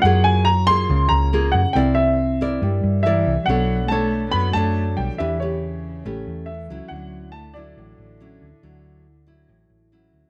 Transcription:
<<
  \new Staff \with { instrumentName = "Grand piano" } { \time 4/4 \key d \major \tempo 4 = 140 fis''8 gis''8 ais''8 c'''4 ais''4 fis''8 | g''8 e''2~ e''8 e''4 | fis''4 a''4 b''8 a''4 g''8 | e''8 cis''2~ cis''8 e''4 |
fis''4 a''8 d''2~ d''8~ | d''2. r4 | }
  \new Staff \with { instrumentName = "Nylon-string guitar" } { \time 4/4 \key d \major << { <ais eis' gis'>4 r8 <ais eis' gis'>4. <ais eis' gis'>8 r8 | <e' bes' d''>4 r8 <e' bes' d''>4. <e' bes' d''>8 r8 | <d' a' cis''>4 <d' a' cis''>4. <d' a' cis''>4. | <d' g' b'>8 <g' b'>4. <cis' g' b'>4 r8 <fis cis' e'>8~ |
<fis cis' e'>4 r8 <fis e'>4. <fis cis' e'>8 r8 | <fis e'>4 r8 <fis e'>4. <fis cis' e'>4 | } \\ { fis2 cis2 | c'2 g2 | b2 fis2 | e2 a2 |
d2 a,2 | d2 a,2 | } >> }
  \new Staff \with { instrumentName = "Cello" } { \clef bass \time 4/4 \key d \major r1 | r2. e4 | fis4 a4 b8 a4 g8 | e8 cis2~ cis8 e4 |
fis4 a8 d2~ d8~ | d2. r4 | }
  \new Staff \with { instrumentName = "Fingered electric bass" } { \clef bass \time 4/4 \key d \major fis,2 cis,8 cis,4 fis,16 r16 | c,2 g,8 g,4 c,16 r16 | b,,2 fis,8 fis,4 b,,16 r16 | e,2 a,,8 e,4 cis,16 r16 |
d,2 a,,8 a,,4 d,16 r16 | d,2 a,,8 a,,4 d,16 r16 | }
>>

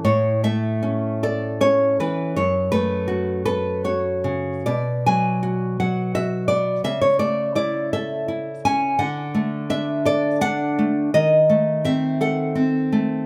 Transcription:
\new Staff \with { instrumentName = "Nylon-string guitar" } { \time 6/8 \key a \major \tempo 4. = 55 << { cis''8 e''4 d''8 cis''8 b'8 | cis''8 b'4 b'8 cis''4 | d''8 gis''4 fis''8 e''8 d''8 | e''16 cis''16 d''8 d''8 e''4 gis''8 |
fis''4 e''8 d''8 fis''4 | dis''4 e''8 fis''8 r4 | } \\ { a,8 a8 cis'8 a'8 cis'8 e8 | fis,8 a8 fis'8 a'8 fis'8 cis8 | b,8 fis8 fis'8 fis8 fis'8 b8 | cis8 a8 e'8 a'8 e'8 cis'8 |
d8 a8 d'8 a'8 d'8 a8 | dis8 a8 bis8 a'8 bis8 a8 | } >> }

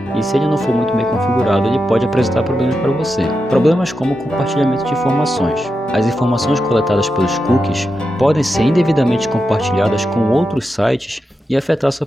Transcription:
<<
  \new Staff \with { instrumentName = "Grand piano" } { \time 4/4 \key c \lydian \tempo 4 = 113 << { r1 | r1 | r1 | r4. f''8 g''4 b''4 |
r1 | } \\ { <g' b' e''>1 | <e' a' c'' fis''>2 <dis' a' b' fis''>2 | <d' g' b' e''>1 | <d' a' c'' f''>2 <d' g' b' f''>2 |
<e' a' c'' g''>1 | } >> }
  \new Staff \with { instrumentName = "Nylon-string guitar" } { \time 4/4 \key c \lydian << { <g b e'>4 <g b e'>4 r8 <g b e'>4. | <e a c'>4 <e a c'>8 r8 <fis a dis'>8 <fis a dis'>4 <b d' g'>8~ | <b d' g'>4 r8 <b d' g'>4. <b d' g'>4 | <a c' f'>4. <f b d'>4. <f b d'>4 |
<g a e'>8 r8 <g a e'>4. <g a e'>4. | } \\ { c2 g,2 | fis,2 b,2 | e2 b,2 | d2 g,2 |
c2 g,2 | } >> }
  \new Staff \with { instrumentName = "Bassoon" } { \clef bass \time 4/4 \key c \lydian g4 a4 b8 g4. | fis8 fis4 a4. r4 | g4 b4 a8 g4 f8~ | f2.~ f8 r8 |
g4 a4 b8 g4. | }
>>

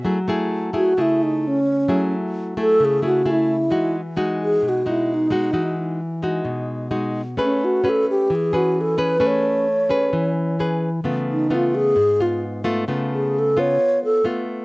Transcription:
<<
  \new Staff \with { instrumentName = "Alto flute" } { \time 4/4 \key fis \dorian \tempo 4 = 131 r4. fis'8 e'8 dis'8 cis'4~ | cis'8 r4 a'8 gis'8 fis'8 e'4~ | e'8 r4 gis'8 fis'8 e'8 dis'4~ | dis'8 r2. r8 |
cis'8 fis'8 a'8 g'8 gis'8 fis'8 a'8 b'8 | cis''2. r4 | r8 dis'8 eis'8 gis'4 eis'8 r4 | r8 gis'8 a'8 cis''4 a'8 r4 | }
  \new Staff \with { instrumentName = "Nylon-string guitar" } { \time 4/4 \key fis \dorian << { <a e' gis'>8 <a e' gis'>4 <a e' gis'>8 <a e' gis'>4. r8 | <a e' gis'>4. <a e' gis'>4 <a e' gis'>8 <a e' gis'>8 r8 | <gis dis' fis'>8 r8 <gis dis' fis'>4. <gis dis' fis'>4 <gis dis' fis'>8 | <gis dis' fis'>4 r8 <gis dis' fis'>4. <gis dis' fis'>8 r8 |
<cis' gis' b'>4 <cis' gis' b'>4 r8 <cis' gis' b'>4 <cis' gis' b'>8 | <cis' gis' b'>4 r8 <cis' gis' b'>4. <cis' gis' b'>8 r8 | <a b eis'>4 <a b eis'>4 r8 <b eis'>4 <a b eis'>8 | <a b eis'>4. <b eis'>4. <a b eis'>4 | } \\ { fis2 cis2 | fis2 cis2 | e2 b,2 | e2 b,2 |
a2 e2 | a2 e2 | cis2 gis,2 | cis2 r2 | } >> }
>>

